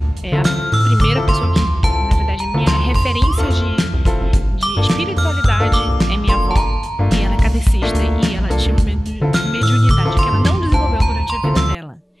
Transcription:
Already playing: D2
0.17 closed hi-hat
0.32 D3 C4 E4 F4 A4
0.44 F6, snare, closed hi-hat
0.72 A2 E6, open hi-hat
1.00 D3 D6, kick, closed hi-hat
1.15 C4 E4 F4 A4
1.28 C6, kick, closed hi-hat
1.43 F2
1.55 D2, snare, closed hi-hat
1.83 C#2 C4 E4 F4 A4 A5, kick, closed hi-hat
2.11 D2, kick, closed hi-hat
2.39 A#5, closed hi-hat
2.54 D3 C4 E4 F4 A4
2.66 D2 C6, snare, closed hi-hat
2.94 F2 C6, kick, open hi-hat
3.22 D2 F6, kick, closed hi-hat
3.37 C4 E4 F4 A4
3.50 F2, closed hi-hat
3.78 snare, closed hi-hat
3.93 C2
4.05 F1 C4 E4 F4 A4, kick, closed hi-hat
4.21 F#1
4.33 G1, kick, closed hi-hat
4.61 D6, closed hi-hat
4.77 G2 A#3 D4 F4 A4
4.89 snare, closed hi-hat
5.16 F2 F6, open hi-hat
5.44 G2 E6, kick, closed hi-hat
5.60 A#3 D4 F4 A4
5.72 D6, kick, closed hi-hat
5.87 C2
6.00 A#1, snare, closed hi-hat
6.28 F#1 A#3 D4 F4 A4 C6, kick, closed hi-hat
6.51 A5
6.56 G1 A#5, kick, closed hi-hat
6.83 closed hi-hat
6.99 G2 A3 A#3 D4 F4
7.11 G1, snare, closed hi-hat
7.39 C2, kick, open hi-hat
7.67 A#1, kick, closed hi-hat
7.82 A3 A#3 D4 F4
7.95 D2, closed hi-hat
8.22 snare, closed hi-hat
8.38 A#1
8.49 C2 A#3 D4 F4 A4, closed hi-hat
8.66 C#2
8.78 D2, kick, closed hi-hat
9.06 closed hi-hat
9.21 D3 C4 E4 F4 A4
9.33 F6, snare, closed hi-hat
9.61 A2 E6, open hi-hat
9.89 D3 D6, kick, closed hi-hat
10.05 C4 E4 F4 A4
10.17 C6, kick, closed hi-hat
10.33 G2
10.45 F2, snare, closed hi-hat
10.72 C#2 C4 E4 F4 C5 A5, kick, closed hi-hat
11.00 D2 A#5, kick, closed hi-hat
11.28 C6, closed hi-hat
11.43 D3 C4 E4 F4 A4
11.55 D2 E6, snare, closed hi-hat

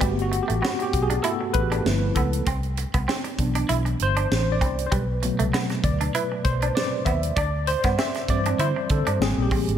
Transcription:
Already playing: B4
0.01 G1 G3 A3 B3 F#4 G4, kick, closed hi-hat
0.19 F#4, closed hi-hat
0.32 muted clean electric guitar stroke, closed hi-hat
0.43 G4
0.48 A1 A3, closed hi-hat
0.62 B3 F#4, snare
0.79 G4, muted clean electric guitar stroke, closed hi-hat
0.93 B1, kick, closed hi-hat
1.02 G#4
1.10 D4, closed hi-hat
1.23 A3 B3 E4 F#4 A4, closed hi-hat
1.41 muted clean electric guitar stroke
1.53 A1 B4, kick, closed hi-hat
1.72 D4, closed hi-hat
1.85 G1 F3 A3 B3 E4, snare
2.15 C#2 B3 A4, kick, closed hi-hat
2.33 closed hi-hat
2.46 C2 C4, kick, closed hi-hat
2.63 closed hi-hat
2.77 muted clean electric guitar stroke, closed hi-hat
2.94 C2 B3, kick, closed hi-hat
3.08 C4, snare
3.24 muted clean electric guitar stroke, closed hi-hat
3.38 B1 E3 B3 D4, kick, closed hi-hat
3.55 D4, closed hi-hat
3.69 B1 E4, closed hi-hat
3.85 muted clean electric guitar stroke, closed hi-hat
4.00 G1 C5, closed hi-hat
4.16 D4, closed hi-hat
4.31 A1, snare
4.52 D5
4.61 C2 C4, kick, closed hi-hat
4.79 closed hi-hat
4.86 C5
4.91 B1 G3 B4, kick, closed hi-hat
5.23 B2 F#3 A3, muted clean electric guitar stroke, closed hi-hat
5.39 C2 A3, closed hi-hat
5.53 B3, snare
5.69 muted clean electric guitar stroke, snare, closed hi-hat
5.84 D2 D5, kick, closed hi-hat
6.01 D4, closed hi-hat
6.15 E4 B4, closed hi-hat
6.32 muted clean electric guitar stroke
6.44 B1 C5, kick, closed hi-hat
6.62 D4, closed hi-hat
6.75 D5, snare
7.05 D#2 B3 E5, kick, closed hi-hat
7.23 closed hi-hat
7.36 D2 D4 D5, kick, closed hi-hat
7.67 C5, muted clean electric guitar stroke, closed hi-hat
7.83 G2 B3, kick, snare, closed hi-hat
7.98 C4 E5, snare
8.14 muted clean electric guitar stroke, snare, closed hi-hat
8.28 G2 E3 G3 C4 D5, kick, closed hi-hat
8.45 D4, closed hi-hat
8.59 D3 E4 C5, closed hi-hat
8.76 muted clean electric guitar stroke
8.89 D3 A4, kick, closed hi-hat
9.06 G2 D4, closed hi-hat
9.20 G#1 G3 A#3 C4 G#4, snare
9.37 A#1
9.42 G4
9.51 A1 C4, kick, open hi-hat
9.68 G#1, closed hi-hat

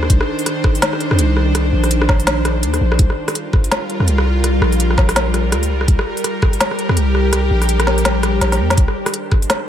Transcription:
Already playing: D#3 D4 C5
0.03 cross-stick
0.10 C2, kick, closed hi-hat
0.21 cross-stick
0.39 open hi-hat
0.46 cross-stick, closed hi-hat
0.64 kick, cross-stick
0.75 open hi-hat
0.82 snare, closed hi-hat
0.93 cross-stick
1.00 closed hi-hat
1.11 F2, cross-stick
1.19 C2, closed hi-hat
1.37 cross-stick
1.55 cross-stick, closed hi-hat
1.73 A#1
1.84 cross-stick, open hi-hat
1.91 closed hi-hat
2.02 cross-stick
2.09 kick, snare
2.20 open hi-hat
2.27 cross-stick, snare, closed hi-hat
2.45 cross-stick, closed hi-hat
2.63 D#2, closed hi-hat
2.74 cross-stick, open hi-hat
2.81 A#1
2.92 cross-stick
2.99 C2 G3 F4 A#4, kick, closed hi-hat
3.10 cross-stick
3.28 cross-stick, open hi-hat
3.35 closed hi-hat
3.53 kick, cross-stick
3.64 open hi-hat
3.72 cross-stick, snare, closed hi-hat
3.90 closed hi-hat
4.00 F2, cross-stick
4.07 C2, closed hi-hat
4.18 cross-stick
4.44 cross-stick, closed hi-hat
4.61 A#1, cross-stick
4.72 open hi-hat
4.80 closed hi-hat
4.90 cross-stick
4.98 kick, snare
5.09 cross-stick, open hi-hat
5.16 snare, closed hi-hat
5.34 cross-stick, closed hi-hat
5.52 D2, cross-stick, closed hi-hat
5.63 open hi-hat
5.70 C2
5.81 cross-stick
5.88 C2 G4, kick, closed hi-hat
5.99 cross-stick
6.17 open hi-hat
6.24 cross-stick, closed hi-hat
6.42 kick, cross-stick
6.53 open hi-hat
6.61 snare, closed hi-hat
6.71 cross-stick
6.79 closed hi-hat
6.89 F2, cross-stick
6.97 C2, closed hi-hat
7.15 cross-stick
7.33 cross-stick, closed hi-hat
7.51 A#1
7.62 cross-stick, open hi-hat
7.69 closed hi-hat
7.80 cross-stick, closed hi-hat
7.87 snare
7.98 open hi-hat
8.05 cross-stick, snare, closed hi-hat
8.23 cross-stick, closed hi-hat
8.41 A#1, snare, closed hi-hat
8.52 snare, open hi-hat
8.59 F2
8.70 snare, open hi-hat
8.77 C2 D#3 D4 C5, kick, closed hi-hat
8.88 cross-stick
9.06 cross-stick, open hi-hat
9.14 closed hi-hat
9.32 kick, cross-stick
9.42 open hi-hat
9.50 cross-stick, snare, closed hi-hat

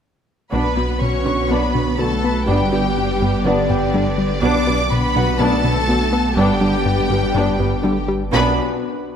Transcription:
0.51 B1 F#2 B2 D3 B3 D4 F#4 B4 B5
0.76 B1 F#3 B3 F#4
1.01 B2 C#4 C#5 C#6
1.25 B1 B2 F#3 B3 D4 C#5 C#6
1.48 B1 F#2 B2 B3 D4 B4 B5
1.74 B1 B2 F#3 B3 D4
1.98 B1 D3 F#3 A3 B3 F#4 A4 A5
2.24 B3 B4 B5
2.46 G1 G2 G3 B3 D4 G4 B4 G5
2.72 G1 G3 B3 D4
2.97 G2
3.21 G1 G2 G3 B3
3.44 G1 G2 D3 G3 B3 D4 B4 D5
3.69 G1 G2 G3 B3 G4 G5
3.94 G1 D3 G3 D4
4.18 G3
4.41 B1 F#2 B2 B3 D4 B4 D5 D6
4.67 B1 F#3 B3 F#4
4.91 B2 B3 B4 B5
5.15 B1 B2 F#3 B3 D4 F#4 F#5
5.39 B1 F#2 B2 A3 B3 D4 A4 B4 A5
5.64 B1 B2 F#3 B3 D4
5.88 B1 D3 F#3 B3 F#4
6.13 B3
6.36 G1 G2 G3 B3 D4 G4 A4 B4 G5 A5
6.61 G1 G3 B3 D4
6.86 G2
7.10 G1 G2 G3 B3
7.34 G1 G2 G3 B3 D4 B4
7.59 G1 G2 G3 B3
7.83 G1 D3 G3 D4
8.08 G3
8.32 B1 F#2 B3 D4 F#4 B4 B5

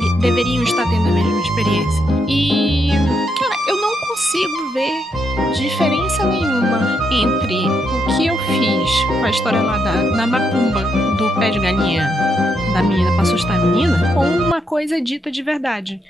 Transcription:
0.00 F2 D6
0.22 A#3 D4 F4 A#4 D#6
0.43 A#1
0.63 A#3 D4 F4 D6
0.68 A#4
0.81 A#5
0.85 F2
1.05 A#3 D4 F4 A#4
1.21 A#3 D4 F4 C6
1.26 A#4
1.44 G#1
1.65 G#3 C4 D#4 G#4
1.86 D#2
2.07 G#3 C4 D#4 G#4
2.27 G#1
2.50 G#3 C4 D#4 G#4
2.69 D#2
2.90 G#3 C4 D#4 G#4 G#5
3.08 G#3 C4 D#4 G#4 A#5
3.28 C6
3.51 D6
3.69 D#6
3.93 D6
4.13 D#6
4.35 D6
4.55 C6
4.77 A#5
5.13 C2 C5 C6
5.36 G3 C4 D#4 G4 A#4 C5 A#5
5.55 G2 C5 C6
5.79 G3 C4 D#4 G4 C5 D5 D6
5.98 C2 D#5 D#6
6.22 G3 C4 D#4 G4 C5
6.40 G2 F5 F6
6.61 G3 C4 D#4 G4 C5 G5 G6
6.79 G3 C4 D#4 G4 C5 F5 F6
6.99 C2 D#5 D#6
7.21 G3 C4 D#4 G4 C5 D#5 D#6
7.41 G2
7.63 G3 C4 D#4 G4 C5 D5 D6
7.83 C2 C5 C6
8.06 G3 C4 D#4 G4 A#4 C5 A#5
8.25 G2 C5 C6
8.47 G3 C4 D#4 G4 C5
8.66 G3 C4 D#4 G4 C5
8.84 C2 C5 C6
9.08 G3 C4 D#4 G4 A#4 C5 A#5
9.26 G2 C5 C6
9.49 G3 C4 D#4 G4 C5 D5 D6
9.69 C2 D#5 D#6
9.92 G3 C4 D#4 G4 C5
10.10 G2 F5 F6
10.32 G3 C4 D#4 G4 C5 G5 G6
10.51 G3 C4 D#4 G4 C5 F5 F6
10.70 C2 D#5
10.74 F5 D#6 F6
10.83 D#5 D#6
10.93 G3 C4 D#4 G4 C5 D5 D6
11.12 G2 D5 D6
11.35 G3 C4 D#4 G4 C5 D#5 D#6
11.54 C2 D#5 D#6
11.77 G3 C4 D#4 G4 C5 F5 F6
11.96 G2 G5 G6
12.18 G3 C4 D#4 G4 C5
12.37 G3 C4 D#4 G4 C5
12.55 A#1 C5 C6
12.78 F3 A#3 D4 F4 A#4 A#5
12.84 A#4
12.89 A#4 A#5
12.96 F2 C6
13.01 C5
13.20 F3 A#3 D4 F4 A#4 D6
13.25 D5
13.38 A#1 D#5 D#6
13.61 F3 A#3 D4 F4 A#4
13.80 F2 F5 F6
14.01 F3 A#3 D4 F4 A#4 G5 G6
14.19 F3 A#3 D4 F4 A#4 F5 F6
14.38 A#1 D#5 D#6

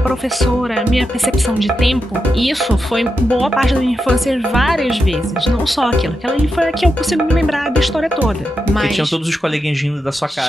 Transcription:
0.07 djembe slap, high conga, djembe tone
0.18 bombo rim, djembe slap
0.30 bombo rim, djembe slap
0.41 bombo low, cowbell, djembe bass, low conga
0.53 high conga
0.65 djembe slap
0.76 bombo rim, cowbell
0.87 bombo rim, bombo low, high conga, low conga
1.00 djembe slap, djembe tone
1.09 cowbell, djembe slap
1.23 bombo rim, high conga
1.33 bombo low, high conga, djembe bass, low conga
1.45 cowbell, djembe slap
1.56 high conga
1.69 bombo rim, high conga, djembe bass
1.79 bombo low, cowbell, djembe bass, low conga
1.91 low conga, djembe bass
2.02 djembe slap, high conga
2.14 bombo rim, djembe slap, high conga
2.25 bombo rim, bombo low, cowbell, low conga, djembe bass
2.37 bombo rim, high conga
2.60 bombo rim, cowbell, djembe slap
2.71 bombo low, high conga, low conga
2.84 djembe slap, high conga, djembe tone
2.94 cowbell
3.06 bombo rim, high conga
3.17 bombo rim, bombo low, djembe slap, low conga, djembe bass
3.30 cowbell
3.40 djembe slap, high conga
3.53 bombo rim, djembe slap
3.63 bombo low, cowbell, low conga
3.75 djembe slap, high conga, djembe tone
3.86 bombo rim, djembe slap
3.99 bombo rim, djembe slap
4.09 bombo rim, bombo low, cowbell, low conga, djembe bass
4.21 bombo rim, high conga
4.44 bombo rim, cowbell, djembe slap
4.54 bombo low, high conga, low conga
4.67 djembe slap, high conga, djembe tone
4.78 cowbell
4.90 bombo rim, high conga
5.00 bombo rim, bombo low, djembe slap, low conga, djembe bass
5.13 cowbell
5.24 djembe slap, high conga
5.36 bombo rim, djembe slap
5.46 bombo low, cowbell, low conga
5.59 djembe slap, high conga, djembe tone
5.70 bombo rim, djembe slap
5.83 bombo rim, djembe slap
5.92 bombo rim, bombo low, cowbell, low conga, djembe bass
6.06 bombo rim, high conga
6.28 bombo rim, cowbell, djembe slap
6.39 bombo low, high conga, low conga
6.51 djembe slap, high conga, djembe tone
6.62 cowbell
6.74 bombo rim, high conga
6.84 bombo rim, bombo low, djembe slap, djembe bass, low conga
6.97 cowbell
7.07 djembe slap, high conga
7.20 bombo rim, djembe slap
7.30 bombo low, cowbell, low conga
7.42 djembe slap, high conga, djembe tone
7.53 bombo rim, djembe slap
7.66 bombo rim, djembe slap
7.76 bombo low, cowbell, low conga, djembe bass
7.89 bombo rim, high conga
7.99 bombo rim
8.11 bombo rim, cowbell
8.22 bombo low, djembe slap, high conga, low conga
8.35 djembe slap, djembe tone
8.44 cowbell, high conga
8.57 bombo rim, high conga
8.68 bombo low, high conga, low conga, djembe bass
8.80 bombo rim, cowbell, high conga
8.90 djembe slap, high conga

